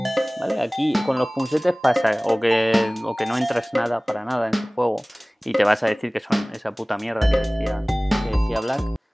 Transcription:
0.05 synth bell E5, closed hi-hat, crash
0.17 cross-stick
0.28 closed hi-hat
0.50 cross-stick, closed hi-hat
0.72 synth bell G5, closed hi-hat
0.95 synth bell A5, snare, closed hi-hat
1.17 synth bell C6
1.39 synth bell C6, closed hi-hat
1.45 closed hi-hat
1.51 closed hi-hat
1.57 closed hi-hat
1.62 closed hi-hat
1.84 synth bell F5, closed hi-hat
1.96 cross-stick
2.07 closed hi-hat
2.13 closed hi-hat
2.19 closed hi-hat
2.24 closed hi-hat
2.29 cross-stick, closed hi-hat
2.51 synth bell A5
2.73 synth bell A#5, snare, closed hi-hat
2.96 closed hi-hat
3.19 synth bell G5, closed hi-hat
3.26 closed hi-hat
3.34 closed hi-hat
3.41 synth bell F5, closed hi-hat
3.48 closed hi-hat
3.53 closed hi-hat
3.56 closed hi-hat
3.63 closed hi-hat
3.75 cross-stick
3.86 closed hi-hat
4.08 cross-stick, closed hi-hat
4.31 closed hi-hat
4.53 snare, closed hi-hat
4.98 closed hi-hat
5.04 closed hi-hat
5.10 closed hi-hat
5.15 closed hi-hat
5.20 closed hi-hat
5.43 closed hi-hat
5.54 cross-stick
5.65 closed hi-hat, open hi-hat
5.77 closed hi-hat
5.87 cross-stick, closed hi-hat
6.32 snare, closed hi-hat
6.54 closed hi-hat
6.77 closed hi-hat
6.99 closed hi-hat
7.21 808-style bass A1, synth bell E5, kick, closed hi-hat
7.33 cross-stick
7.44 closed hi-hat
7.66 cross-stick, closed hi-hat
7.88 808-style bass G1, synth bell G5, kick, closed hi-hat
8.11 synth bell A5, snare, closed hi-hat
8.33 808-style bass A1, synth bell C6, kick
8.56 synth bell C6, closed hi-hat
8.62 closed hi-hat
8.68 closed hi-hat
8.73 closed hi-hat
8.78 808-style bass A1, closed hi-hat

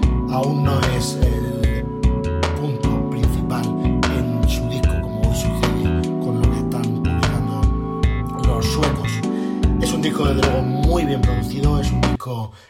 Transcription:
Already playing: ambient pad B5
0.02 slap bass B1, tine electric piano D3 A3 B3 C#4 F#4, ambient pad A4 C#5, kick, closed hi-hat
0.43 closed hi-hat
0.65 slap bass F#2
0.83 slap bass A1, clap, closed hi-hat
1.22 kick, closed hi-hat
1.63 slap bass B2, kick, closed hi-hat
2.03 slap bass B1, kick, closed hi-hat
2.24 slap bass E2, closed hi-hat
2.43 clap, closed hi-hat
2.83 slap bass A1, tine electric piano D3 A3 B3 C#4 F#4, closed hi-hat
3.22 slap bass E1, tine electric piano E3 G3 B3 D4 F#4, ambient pad G3 E5, kick, closed hi-hat
3.63 closed hi-hat
3.84 slap bass B1
4.04 slap bass D2, clap, closed hi-hat
4.43 kick, closed hi-hat
4.83 slap bass E2, kick, closed hi-hat
5.23 slap bass E1, kick, closed hi-hat
5.44 slap bass A1, closed hi-hat
5.63 tine electric piano E3 G3 B3 D4 F#4, clap, closed hi-hat
5.84 slap bass E2
6.04 closed hi-hat
6.42 slap bass A1, tine electric piano E3 A3 B3 C#4 G4, ambient pad A4 G5 C#6, kick, closed hi-hat
6.84 closed hi-hat
7.04 slap bass E2
7.23 slap bass G1, clap, closed hi-hat
7.63 kick, closed hi-hat
8.03 slap bass A2, kick, closed hi-hat
8.44 slap bass A1, kick, closed hi-hat
8.64 slap bass C#2, closed hi-hat
8.83 clap, closed hi-hat
9.04 slap bass A2
9.23 tine electric piano G3 A3 B3 D4 F#4, ambient pad G3 F#5, closed hi-hat
9.62 slap bass G1, tine electric piano G3 A3 B3 D4 F#4, kick, closed hi-hat
10.03 closed hi-hat
10.24 slap bass D2
10.43 slap bass D2, clap, closed hi-hat
10.83 kick, closed hi-hat
11.23 slap bass G2, kick, closed hi-hat
11.63 slap bass G1, kick, closed hi-hat
11.84 slap bass B1, closed hi-hat
12.03 tine electric piano G3 A3 B3 D4 F#4, clap, closed hi-hat

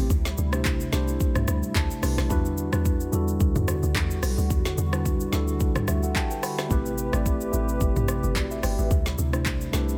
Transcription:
Already playing: analog synth pad C3, tine electric piano A3 C4 E4 G4 B4 C5
0.10 log drum bass D2, analog synth pad G3 E4, kick, shaker
0.25 snare, shaker
0.38 log drum bass D2, shaker
0.51 tine electric piano A3 D4 E4 G4 C5, cross-stick, shaker
0.65 kick, clap, shaker
0.80 shaker
0.91 log drum bass C2, tine electric piano A3 D4 E4 G4 C5, snare, shaker
1.08 shaker
1.20 kick, shaker
1.35 log drum bass C2, cross-stick, mid tom, shaker
1.48 log drum bass D2, cross-stick, shaker
1.63 shaker
1.75 log drum bass D2, tine electric piano A5, kick, clap, shaker
1.91 shaker
2.01 log drum bass C2, tine electric piano A3 D4 E4 G4 B4, cross-stick, open hi-hat, shaker
2.18 log drum bass B1, cross-stick, snare, shaker
2.29 log drum bass E2, analog synth pad D3 F#4, tine electric piano G3 D4 E4 F#4 B4, kick, shaker
2.45 shaker
2.58 shaker
2.71 log drum bass E2, tine electric piano G3 D4 E4 F#4 B4, cross-stick, shaker
2.85 kick, shaker
3.00 shaker
3.11 log drum bass E2, tine electric piano G3 D4 E4 F#4 A4, shaker
3.28 shaker
3.40 log drum bass D2, kick, shaker
3.56 log drum bass E2, mid tom, shaker
3.68 cross-stick, shaker
3.83 log drum bass D2, shaker
3.95 log drum bass E2, kick, clap, shaker
4.11 shaker
4.23 log drum bass B1, cross-stick, open hi-hat, shaker
4.38 log drum bass D2, shaker
4.50 log drum bass E2, kick, shaker
4.65 snare, shaker
4.78 log drum bass E2, shaker
4.91 tine electric piano G3 D4 E4 F#4 B4, cross-stick, shaker
5.05 kick, shaker
5.20 shaker
5.31 log drum bass D2, tine electric piano G3 D4 E4 F#4 A4, snare, shaker
5.48 shaker
5.60 kick, shaker
5.76 cross-stick, mid tom, shaker
5.88 log drum bass D2, tine electric piano G4 E5, cross-stick, shaker
6.03 tine electric piano A4 F#5, shaker
6.16 tine electric piano G5 A5, kick, clap, shaker
6.31 tine electric piano B4 G5, shaker
6.43 tine electric piano A4 F#5 B5, cross-stick, open hi-hat, shaker
6.58 tine electric piano G4 E5, cross-stick, snare, shaker
6.69 log drum bass A1, analog synth pad C3 G4 B4, tine electric piano A3 C4 E4 G4 B4, kick, shaker
6.86 shaker
6.98 shaker
7.12 log drum bass A1, tine electric piano A3 C4 E4 G4 D5, cross-stick, shaker
7.26 kick, shaker
7.41 shaker
7.52 log drum bass A1, tine electric piano A3 C4 E4 G4 B4, shaker
7.68 shaker
7.81 log drum bass G1, kick, shaker
7.96 log drum bass A1, mid tom, shaker
8.08 cross-stick, shaker
8.23 log drum bass G1, shaker
8.36 log drum bass A1, tine electric piano F#4 D5, kick, clap, shaker
8.51 tine electric piano G4 E5, shaker
8.63 log drum bass G1, tine electric piano B4 G5, cross-stick, open hi-hat, shaker
8.79 log drum bass A1, tine electric piano G4 E5, shaker
8.91 log drum bass D2, analog synth pad G3 E4, kick, shaker
9.06 snare, shaker
9.18 log drum bass D2, shaker
9.32 tine electric piano A3 D4 E4 G4 C5, cross-stick, shaker
9.46 kick, clap, shaker
9.61 shaker
9.72 log drum bass C2, tine electric piano A3 D4 E4 G4 B4, snare, shaker
9.89 shaker

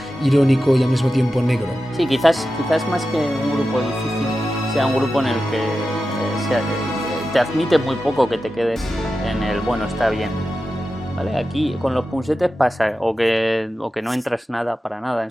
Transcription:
Already playing: double bass section G#1, cello section G#2, grand piano G#2, viola section D#4, violin section F#4 B4 C#6
0.10 grand piano D#3
0.56 grand piano D#4, violin section B4
1.01 violin section G#4, grand piano B4
1.46 double bass section B1, cello section B2, grand piano D#4, viola section D#4, violin section B5
1.91 grand piano D#3, violin section B5
2.35 double bass section A1, cello section A2, grand piano A2, viola section C#4, violin section F#4 A4 C#6
2.81 grand piano E3, viola section B3
3.26 viola section A3 E4, grand piano C#4, violin section E4 C#5
3.73 violin section F#4 D#6, grand piano C#5
4.22 viola section C#4 E4, grand piano C#4, violin section E6
4.72 grand piano E3, viola section F#4
5.23 double bass section G#1, grand piano G#2, cello section G#2, viola section E4, violin section G#4 B4 C#6
5.77 grand piano E3, viola section D#4
6.31 viola section C#4 E4, grand piano E4, violin section G#4 E5
6.88 viola section B3, grand piano B4
7.48 viola section B3 F#4, grand piano E4, violin section B4 D#5 B5
8.12 grand piano E3
8.75 double bass section F#1, timpani F#2, cello section F#2, grand piano F#2, viola section A3 E4, violin section F#4 C#5 F#5, concert bass drum, crash
8.82 timpani F#2, grand piano F#3
8.89 timpani F#2, grand piano E4
8.96 timpani F#2, grand piano A4
9.03 timpani F#2, grand piano E5
9.11 timpani F#2
9.18 timpani F#2
9.24 timpani F#2
9.31 timpani F#2
9.37 timpani F#2
9.44 timpani F#2
9.50 timpani F#2
9.57 timpani F#2
9.64 timpani F#2
9.71 timpani F#2
9.78 timpani F#2
9.85 timpani F#2
9.92 timpani F#2
9.99 timpani F#2
10.05 timpani F#2
10.12 timpani F#2
10.18 timpani F#2
10.26 timpani F#2
10.33 timpani F#2
10.39 timpani F#2
10.47 timpani F#2
10.54 timpani F#2
10.61 timpani F#2
10.68 timpani F#2
10.74 timpani F#2
10.81 timpani F#2
10.88 timpani F#2
10.95 timpani F#2
11.02 timpani F#2
11.08 timpani F#2
11.15 timpani F#2
11.21 timpani F#2
11.28 timpani F#2
11.36 timpani F#2
11.43 timpani F#2
11.50 timpani F#2
11.57 timpani F#2
11.64 timpani F#2
11.71 timpani F#2
11.77 timpani F#2
11.83 timpani F#2
11.90 timpani F#2

